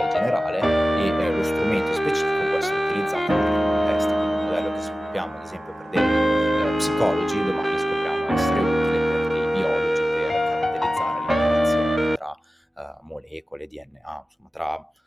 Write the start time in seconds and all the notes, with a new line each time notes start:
Already playing: D#2 D#3 A#3 F#4 A#4 C#5 F5 F#5 A#5
0.15 D#5
0.62 D#2 D#3 A#3 D#4 G4 D5
1.24 C5
1.29 A#4
1.96 G4
2.62 G4
3.14 F4
3.29 D#2 D#3 G3 D#4 F4 C5
3.35 G#3
5.95 D#2 D#3 G#3 C4 D#4 C5 G5
6.64 G#4
7.30 G4
7.64 G4
8.29 D#2 D#3 A#3 C#4 F#4 C5
8.37 C#5
8.63 A#4
9.30 A#4
10.30 F5
10.63 F#5
10.82 A#5
10.97 C6
11.28 D#2 D#3 A#3 D4 D#4 D5 G5
11.98 A#4